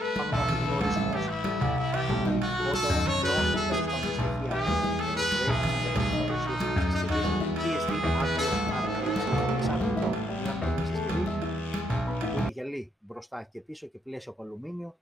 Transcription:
0.00 A3 A4 B4, high conga
0.16 high conga, high timbale, short guiro
0.32 B1 E3 E4 A4 E5, short guiro
0.48 high conga, low conga, high timbale, long guiro
0.64 A3 A4 B4, high conga, low conga
0.80 A1 A4, high conga, high timbale, short guiro
0.96 E3 E4 E5, high conga, short guiro
1.11 E3 E4 G4 E5, high conga, high timbale, long guiro
1.29 E4, high conga
1.44 G3 G4 A4, high conga, high timbale, short guiro
1.60 C2 G3 G4 A4, high conga, high timbale, short guiro
1.76 E4, high conga, long guiro
1.93 E3 E4 G4 E5, high conga, high timbale
2.09 B1 G3 G4 A4, high conga, low timbale, short guiro
2.25 D#3 D#4 D#5, high conga, short guiro
2.42 F#4, high conga, high timbale
2.58 F#3 F#4 A4, high conga
2.74 A4, high conga, high timbale, short guiro
2.90 F#2 D#3 D#4 D#5, short guiro
3.05 C#5, high conga, low conga, high timbale, long guiro
3.22 F#3 F#4 A4 B4, high conga
3.38 E2, high conga, high timbale, short guiro
3.54 E3 E4 A4 E5, high conga, short guiro
3.70 E3 E4 G#4 E5, high conga, high timbale, long guiro
3.87 G#4, high conga
4.02 G#3 G#4 B4, high conga, high timbale, short guiro
4.18 B1 G#3 G#4 B4, high conga, high timbale, short guiro
4.35 high conga, long guiro
4.51 E3 E4 G#4 E5, high conga, high timbale
4.66 E2 G#3 G#4 B4, high conga, low timbale, short guiro
4.83 E3 E4 E5, high conga, short guiro
4.99 A4, high conga, high timbale, long guiro
5.15 G#3 G#4 B4, high conga
5.31 high conga, high timbale, short guiro
5.47 B1 E3 E4 G#4 E5, short guiro
5.63 high conga, low conga, high timbale, long guiro
5.81 G#3 G#4 B4, high conga
5.95 B1 G#4, high conga, high timbale, low timbale, short guiro
6.12 D#3 D#4 D#5, high conga, short guiro
6.27 D#3 D#4 F#4 D#5, high conga, high timbale, long guiro
6.44 D#4, high conga
6.60 F#3 F#4 A4, high conga, high timbale, short guiro
6.76 F#2 F#3 F#4, high conga, high timbale, short guiro
6.92 D#4, high conga, long guiro
7.09 F#2 D#3 D#4 F#4 D#5, high conga, high timbale
7.24 E2 F#3 F#4 A4, high conga, short guiro
7.40 E3 E4 E5, high conga, short guiro
7.56 E4, high conga, high timbale, long guiro
7.72 G#3 G#4 B4
7.88 G#4, high conga, high timbale, short guiro
8.03 E2 E3 E4 E5, short guiro
8.20 B4, high conga, low conga, high timbale
8.36 B3 E4 A4 B4, high conga
8.51 A1, high conga, high timbale, short guiro
8.67 E3 E4 E5, high conga, short guiro
8.71 G#4
8.83 E3 E4 A4 E5, high conga, high timbale, long guiro
8.95 high timbale
9.00 A4, high conga
9.06 high timbale
9.15 A3 A4 B4, high conga, high timbale, short guiro
9.27 low timbale
9.32 C2 A3 A4 B4, high conga, short guiro
9.38 low timbale
9.49 high conga, low timbale, long guiro
9.59 low timbale
9.64 B1 E3 E4 E5, high conga
9.70 low timbale
9.80 A1 A3 A4 B4, high conga, short guiro
9.95 E3 E4 E5, high conga, short guiro
10.02 low timbale
10.13 A3 A4 A5, high conga, high timbale, long guiro
10.29 G3 G4 G5, high conga
10.46 high conga, high timbale, short guiro
10.62 E2 E4 E5 E6, short guiro
10.78 high conga, low conga, high timbale, long guiro
10.94 A3 A4 A5, high conga
11.09 E2, high conga, high timbale, short guiro
11.26 E4 E5 E6, high conga, short guiro
11.41 E3 E4 E5, high conga, high timbale, long guiro
11.59 high conga
11.74 G#3 G#4 G#5, high conga, high timbale, short guiro
11.90 B1, high conga, high timbale, short guiro
12.06 B3 B4 B5, high conga, long guiro
12.21 A1 E3 E4 E5, high conga, high timbale
12.37 B1, high conga, short guiro

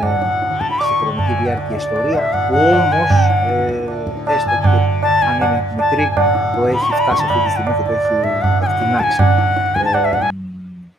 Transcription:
Already playing: D2 D3
0.00 A2 F#5, tabla na, tabla ge
0.22 tabla te
0.42 tabla te
0.49 D3, tabla te
0.60 A5, tabla ke
0.71 B5, tabla te
0.79 D6, tabla na
0.84 C#6
1.00 D3, tabla te
1.07 C#6
1.17 A5, tabla na, tabla ge
1.27 G#5
1.38 tabla te
1.46 F#5, tabla ge
1.51 D2
1.57 tabla na
1.71 E5
1.76 D5, tabla te
1.96 tabla na
2.03 A2
2.13 F#5, tabla ke
2.18 E5
2.33 F#5, tabla na, tabla ge
2.52 D3 F#5, tabla ge
2.73 tabla na, tabla ge
2.91 G#5, tabla te
3.04 D3
3.10 F#5, tabla na, tabla ge
3.30 tabla te
3.49 tabla te
3.56 D2, tabla te
3.69 tabla ke
3.79 tabla te
3.88 tabla na
4.06 A2, tabla ke
4.17 tabla te
4.27 A5, tabla na
4.45 G#5, tabla tin, tabla ge
4.56 D3
4.62 G#5, tabla na, tabla ge
4.66 F#5
5.03 A5, tabla na
5.07 D3
5.22 G#5, tabla tin, tabla ge
5.41 F#5, tabla na, tabla ge
5.58 D2
5.79 A5, tabla na
5.99 G#5, tabla tin, tabla ge
6.07 A2 G#5
6.17 A2 F#5, tabla na, tabla ge
6.35 tabla te
6.54 tabla te
6.64 D3, tabla te
6.73 B5, tabla ke
6.82 C#6, tabla te
6.91 A5, tabla na
7.00 B5
7.11 C#6, tabla ke
7.17 D3 A5
7.21 tabla te
7.28 B5, tabla na, tabla ge
7.46 A5, tabla te
7.56 F#5, tabla ge
7.66 D2, tabla na
7.85 D5, tabla te
8.05 tabla na
8.15 A2
8.23 E5, tabla ke
8.42 F#5, tabla na, tabla ge
8.62 G#5, tabla te
8.66 D3 F#5
8.82 tabla te
8.91 tabla te
8.99 A5, tabla ke
9.03 G#5
9.10 tabla te
9.17 D3 F#5, tabla na, tabla ge
9.38 tabla te
9.56 tabla te
9.66 D2, tabla te
9.75 G#5, tabla ke
9.85 A5, tabla te
9.94 F#5, tabla na
10.05 E5
10.13 A2 F#5, tabla ke
10.22 G#5, tabla te

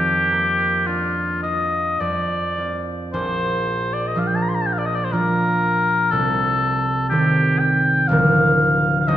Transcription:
Already playing: F2 G4
0.32 A#3
0.87 D4 F4
1.43 F4 D#5
2.00 F2 D5
2.58 C4 F4
3.13 A#1 A#2 C5
3.94 D5
4.07 D#5
4.15 F3 D4 F4 F5
4.27 G5
4.36 A5
4.42 A#5
4.49 C6
4.55 A#5
4.61 A5
4.66 G5
4.73 F5
4.78 D5
4.85 D#5
4.95 D5
5.05 C5
5.12 F3 D4 F4 A#4
6.11 C2 C3 A4
7.10 D#3 C4 G4 A4
7.59 G5
8.08 D1 D2 F3 A#4 F5
8.13 A#3
9.01 F5
9.08 D#1 D#2 D#5

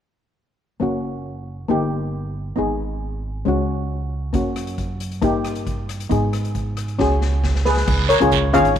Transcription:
0.80 F#1 A#3 C#4 F#4
1.69 G1 A#3 D#4 G4
2.56 G#1 B3 D#4 G#4
3.45 C#2 G#3 C#4 F#4
4.33 F#2 A#3 C#4 F#4, kick, closed hi-hat
4.56 cross-stick, closed hi-hat
4.67 closed hi-hat
4.78 kick, closed hi-hat
5.00 closed hi-hat
5.12 closed hi-hat
5.22 G2 A#3 D#4 G4, kick, closed hi-hat
5.45 cross-stick, closed hi-hat
5.55 closed hi-hat
5.67 kick, closed hi-hat
5.89 cross-stick, closed hi-hat
6.00 closed hi-hat
6.10 G#2 B3 D#4 G#4, kick, closed hi-hat
6.33 cross-stick, closed hi-hat
6.45 closed hi-hat
6.55 kick, closed hi-hat
6.77 cross-stick, closed hi-hat
6.88 closed hi-hat
6.99 C#2 C#4 F#4 G#4, kick, snare
7.21 snare
7.44 kick, snare
7.55 snare
7.65 G#4 B4, snare
7.77 snare
7.88 C#2, kick, crash, long guiro
8.09 A#4 C#5, cross-stick, closed hi-hat
8.20 C#2 C#4 F4 G#4, closed hi-hat
8.32 kick, closed hi-hat, short guiro
8.53 G#1 C#4 F4 G#4 C#5 F5, closed hi-hat
8.65 closed hi-hat
8.76 C#2, kick, closed hi-hat, long guiro

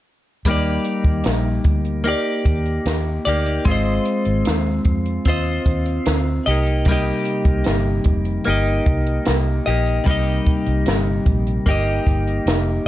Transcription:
0.45 D#2 G3 A#3 D#4, kick, closed hi-hat
0.50 G4 D5
0.85 closed hi-hat
1.04 D#2, kick, closed hi-hat
1.24 A#1, snare, closed hi-hat
1.64 D2, kick, closed hi-hat
1.85 closed hi-hat
2.04 A#3 D#4 G4, closed hi-hat
2.09 D5
2.45 D#2, kick, closed hi-hat
2.66 closed hi-hat
2.86 D#2, snare, closed hi-hat
3.25 D2 A#3 D#4 G4 D5, closed hi-hat
3.46 closed hi-hat
3.65 G#1 G#3 C4 F4, kick, closed hi-hat
3.70 C5 D#5
3.86 closed hi-hat
4.05 closed hi-hat
4.25 G#1, closed hi-hat
4.45 D#2, snare, closed hi-hat
4.85 F2, kick, closed hi-hat
5.06 closed hi-hat
5.25 D#2 C4 F4 C5, kick, closed hi-hat
5.29 D#5
5.66 D#2, kick, closed hi-hat
5.86 closed hi-hat
6.06 D2, snare, closed hi-hat
6.46 C2 D#4 G4 D#5, closed hi-hat
6.51 A#3
6.67 closed hi-hat
6.85 C3 G3 A#3, kick, closed hi-hat
6.90 D#4 G4 D#5
7.06 closed hi-hat
7.25 closed hi-hat
7.45 C2, kick, closed hi-hat
7.64 G1, snare, closed hi-hat
8.04 F1, kick, closed hi-hat
8.25 closed hi-hat
8.44 G1 A#3 D#4 G4, closed hi-hat
8.50 D#5
8.66 closed hi-hat
8.86 C2, kick, closed hi-hat
9.07 closed hi-hat
9.26 C2, snare, closed hi-hat
9.66 A#1 D#4 G4 D#5, closed hi-hat
9.70 A#3
9.86 closed hi-hat
10.04 C2 C3 G3 A#3, kick, closed hi-hat
10.09 D#4 G4 D#5
10.46 kick, closed hi-hat
10.66 C2, closed hi-hat
10.86 G1, snare, closed hi-hat
11.26 A#1, kick, closed hi-hat
11.47 closed hi-hat
11.66 G1 A#3 D#4 G4, kick, closed hi-hat
11.70 D#5
12.07 G1, kick, closed hi-hat
12.28 closed hi-hat
12.46 F1, snare, closed hi-hat

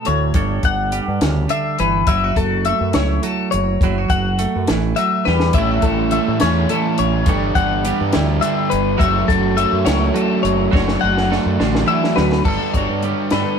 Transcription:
Already playing: A3 F#4
0.05 D2 A2 C#5, closed hi-hat
0.34 G1 G2 A4, kick, closed hi-hat
0.63 G1 F#5, kick, closed hi-hat
0.92 G3, closed hi-hat
1.08 G2
1.21 D2 C#3, snare, closed hi-hat
1.49 D3 E5, closed hi-hat
1.79 G1 E3 B4, closed hi-hat
2.07 F#1 F#3 E4 E5, kick, closed hi-hat
2.24 F#4
2.36 F#1 A4, kick, closed hi-hat
2.65 A3 E5, closed hi-hat
2.81 F#2
2.93 C#2 E4 C#5, snare, closed hi-hat
3.23 F#3 A4, closed hi-hat
3.51 F#1 C#5, closed hi-hat
3.81 F#1 F#3 E4, kick, closed hi-hat
3.98 F#4
4.10 F#1 F#5, kick, closed hi-hat
4.39 A3, closed hi-hat
4.56 F#2
4.67 A1 E3, snare, closed hi-hat
4.96 F#3 E5, closed hi-hat
5.25 E2 G3 B4, snare
5.40 snare
5.53 A1 A2 E3 G3 C#4 E4 E5, kick, closed hi-hat
5.57 A2 E4
5.71 F#4
5.81 A1 G3 C#4 E4 A4, kick, closed hi-hat
6.11 E3 G3 A3 C#4 E4 E5, closed hi-hat
6.28 A2
6.40 E2 A2 E3 G3 C#4 E4 C#5, snare, closed hi-hat
6.69 E3 G3 C#4 E4 A4, closed hi-hat
6.98 A1 C#5, closed hi-hat
7.26 G1 G2 G3 B3 D4 G4 A4, kick, closed hi-hat
7.55 G1 B3 D4 G4 F#5, kick, closed hi-hat
7.85 G3 B3 D4 G4, closed hi-hat
8.01 G2
8.13 D2 G3 B3 D4 E4 G4, snare, closed hi-hat
8.41 D3 G3 B3 D4 G4 E5, closed hi-hat
8.70 G1 B4, closed hi-hat
8.97 F#1 F#3 A3 C#4 F#4 E5, kick, closed hi-hat
9.28 F#1 A3 C#4 F#4 A4, kick, closed hi-hat
9.56 F#3 A3 C#4 F#4 E5, closed hi-hat
9.73 F#2
9.85 C#2 F#3 A3 C#4 E4 F#4 C#5, snare, closed hi-hat
10.14 F#3 A3 C#4 F#4 A4, closed hi-hat
10.43 F#1 C#5, closed hi-hat
10.71 F#1 F#3 A3 D4 F#4 C#5, kick, snare
10.88 snare
11.00 F#1 A3 D4 F#4 F#5
11.17 snare
11.30 F#3 A3 D4 F#4, snare
11.46 F#2
11.59 A1 D3 F#3 A3 D4 F#4, snare
11.75 snare
11.86 E3 F#3 A3 D4 F#4 E5
12.04 snare
12.16 D2 F#3 B4, snare
12.32 snare
12.44 G1 G2 D3 G3 B3 D4 A4, kick, crash
12.48 A4
12.74 G1 D3 G3 B3 D4 F#4 C#5, kick, closed hi-hat
12.90 G2
13.02 D3 G3 B3 D4, closed hi-hat
13.30 G2 D3 G3 B3 D4 A4 B4, snare, closed hi-hat

